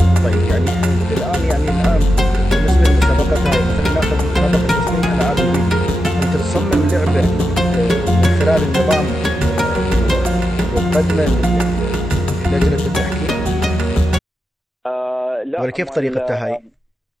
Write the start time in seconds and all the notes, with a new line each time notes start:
Already playing: C#5
0.00 F2 F3 F4 F5
0.15 high bongo, high conga, high timbale, long guiro, maracas
0.32 G#3 G#4 A#4, high conga, high timbale, maracas
0.49 F2, high bongo, low bongo, high conga, low timbale, short guiro, maracas
0.66 F3 F4 F5, high bongo, high conga, high timbale, short guiro, maracas
0.83 high bongo, high timbale, long guiro, maracas
1.00 A3 A4 C5, high bongo, high conga, maracas
1.16 high bongo, high conga, high timbale, short guiro, maracas
1.33 C2 A3 A4 C5, high bongo, high conga, high timbale, short guiro, maracas
1.50 high bongo, high conga, long guiro, maracas
1.67 A1 F3 F4 F5, high conga, high timbale, maracas
1.84 F#1 A3 A4 C5, high bongo, low bongo, high conga, high timbale, low timbale, short guiro, maracas
2.00 high bongo, high conga, short guiro, maracas
2.17 F#3 F#4 C5 F#5, high bongo, long guiro, maracas
2.34 high bongo, high conga, high timbale, maracas
2.51 A#3 A#4 C#5, high bongo, high conga, high timbale, short guiro, maracas
2.68 C#2 F#3 F#4 F#5, high bongo, high conga, short guiro, maracas
2.84 C#5, high bongo, high conga, high timbale, long guiro, maracas
3.02 A#3 A#4 C#5, high conga, high timbale, maracas
3.18 F2, high bongo, low bongo, high conga, low timbale, short guiro, maracas
3.35 F3 F4 F5, high bongo, high conga, high timbale, short guiro, maracas
3.46 B4
3.52 C5, high bongo, high conga, high timbale, long guiro, maracas
3.69 A3 A4 C5, high bongo, high conga, maracas
3.85 A#4, high bongo, high conga, high timbale, short guiro, maracas
4.02 C2 A3 A4 C5, high bongo, high conga, high timbale, short guiro, maracas
4.19 high bongo, high conga, long guiro, maracas
4.35 C2 F3 F4 C5 F5, high conga, high timbale, maracas
4.53 A#1 A3 A4 C5, high bongo, low bongo, high conga, high timbale, low timbale, short guiro, maracas
4.69 A#4, high bongo, high conga, short guiro, maracas
4.87 F3 F4 F5, high bongo, long guiro, maracas
5.03 G#4, high bongo, high conga, high timbale, maracas
5.21 G#3 G#4 A#4, high bongo, high conga, high timbale, short guiro, maracas
5.37 F2 F3 F4 C5 F5, high bongo, high conga, short guiro, maracas
5.54 high bongo, high conga, high timbale, long guiro, maracas
5.71 G#3 G#4 A#4, high conga, high timbale, maracas
5.88 F2, high bongo, low bongo, high conga, short guiro, maracas
6.05 F3 F4 A4 F5, high bongo, high conga, high timbale, short guiro, maracas
6.22 high bongo, high timbale, long guiro, maracas
6.39 A3 A4 C5, high bongo, high conga, maracas
6.55 high bongo, high conga, high timbale, short guiro, maracas
6.72 F2 A3 A4 C5, high bongo, high conga, high timbale, short guiro, maracas
6.89 high conga, long guiro, maracas
7.06 F3 F4 F5, high conga, low timbale, maracas
7.22 A#1 A3 A4 C5, high conga, low timbale, short guiro, maracas
7.39 low bongo, high conga, low timbale, short guiro, maracas
7.56 F3 F4 C5 F5, high bongo, high conga, long guiro, maracas
7.73 high bongo, high conga, high timbale, maracas
7.90 G#3 G#4 A#4 C#5, high bongo, high conga, high timbale, short guiro, maracas
8.07 F2 F3 F4 F5, high bongo, high conga, short guiro, maracas
8.23 C#5, high bongo, high timbale, long guiro, maracas
8.40 G#3 G#4 A#4, high conga, high timbale, maracas
8.57 D#2, high bongo, low bongo, high conga, low timbale, short guiro, maracas
8.74 F#3 F#4 C5 F#5, high bongo, high conga, high timbale, short guiro, maracas
8.91 D#5, high bongo, high conga, high timbale, long guiro, maracas
9.07 A#3 A#4 C#5, high bongo, high conga, maracas
9.24 C#5, high bongo, high conga, high timbale, short guiro, maracas
9.41 D#2 A#3 A#4 C#5, high bongo, high conga, low conga, high timbale, short guiro, maracas
9.58 A#4, high bongo, high conga, long guiro, maracas
9.74 C2 F#3 F#4 F#5, high conga, high timbale, maracas
9.91 A#1 A#3 A#4 C#5, high bongo, low bongo, high conga, high timbale, short guiro, maracas
10.08 C5, high bongo, high conga, short guiro, maracas
10.25 F3 F4 F5, high bongo, high conga, long guiro, maracas
10.42 high bongo, high conga, high timbale, maracas
10.59 G#3 G#4 A#4, high bongo, high conga, high timbale, short guiro, maracas
10.76 F2 F3 F4 F5, high bongo, high conga, short guiro, maracas
10.92 high bongo, high conga, high timbale, long guiro, maracas
11.09 G#3 G#4 A#4, high conga, high timbale, maracas
11.26 A#1, high bongo, low bongo, high conga, low timbale, short guiro, maracas
11.43 F3 F4 F5, high bongo, high conga, high timbale, short guiro, maracas
11.60 high bongo, high conga, high timbale, long guiro, maracas
11.77 G#3 G#4 A#4, high bongo, high conga, maracas
11.94 high bongo, high conga, high timbale, short guiro, maracas
12.10 F2 G#3 G#4 A#4, high bongo, high conga, low conga, high timbale, short guiro, maracas
12.28 high bongo, high conga, low conga, long guiro, maracas
12.44 F2 F3 F4 F5, high conga, high timbale, maracas
12.61 D#2 G#3 G#4 A#4, high bongo, low bongo, high conga, high timbale, short guiro, maracas
12.78 high bongo, high conga, short guiro, maracas
12.95 F#3 F#4 C#5 F#5, high bongo, high conga, long guiro, maracas
13.12 high bongo, high conga, high timbale, maracas
13.29 A#3 A#4 C#5 D#5, high bongo, high conga, high timbale, short guiro, maracas
13.45 D#2 F#3 F#4 F#5, high bongo, high conga, short guiro, maracas
13.62 D#5, high bongo, high conga, high timbale, long guiro, maracas
13.79 A#3 A#4 C#5, high conga, high timbale, maracas
13.96 D#2, high bongo, low bongo, high conga, short guiro, maracas
14.13 F#3 F#4 C#5 F#5, high bongo, high conga, high timbale, short guiro, maracas